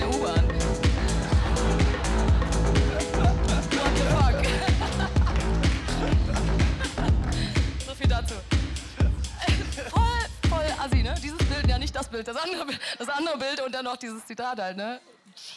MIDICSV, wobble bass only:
0, 0, Header, 1, 2, 480
1, 0, Start_track
1, 0, Key_signature, 0, "minor"
1, 0, Tempo, 480000
1, 362, Time_signature, 4, 2, 24, 8
1, 14162, End_track
2, 0, Start_track
2, 0, Title_t, "Wobble bass"
2, 0, Program_c, 0, 39
2, 362, Note_on_c, 0, 33, 100
2, 716, Note_off_c, 0, 33, 0
2, 976, Note_on_c, 0, 33, 101
2, 1195, Note_off_c, 0, 33, 0
2, 1456, Note_on_c, 0, 33, 95
2, 1545, Note_off_c, 0, 33, 0
2, 1562, Note_on_c, 0, 33, 97
2, 1785, Note_off_c, 0, 33, 0
2, 2042, Note_on_c, 0, 33, 100
2, 2505, Note_off_c, 0, 33, 0
2, 2522, Note_on_c, 0, 33, 98
2, 2876, Note_off_c, 0, 33, 0
2, 3138, Note_on_c, 0, 33, 100
2, 3356, Note_off_c, 0, 33, 0
2, 3378, Note_on_c, 0, 33, 99
2, 3596, Note_off_c, 0, 33, 0
2, 3857, Note_on_c, 0, 33, 106
2, 4185, Note_off_c, 0, 33, 0
2, 4202, Note_on_c, 0, 33, 95
2, 4556, Note_off_c, 0, 33, 0
2, 4817, Note_on_c, 0, 36, 96
2, 5035, Note_off_c, 0, 36, 0
2, 5297, Note_on_c, 0, 33, 97
2, 5385, Note_off_c, 0, 33, 0
2, 5402, Note_on_c, 0, 33, 100
2, 5625, Note_off_c, 0, 33, 0
2, 5881, Note_on_c, 0, 28, 94
2, 6345, Note_off_c, 0, 28, 0
2, 6361, Note_on_c, 0, 33, 95
2, 6715, Note_off_c, 0, 33, 0
2, 6976, Note_on_c, 0, 28, 91
2, 7435, Note_off_c, 0, 28, 0
2, 14162, End_track
0, 0, End_of_file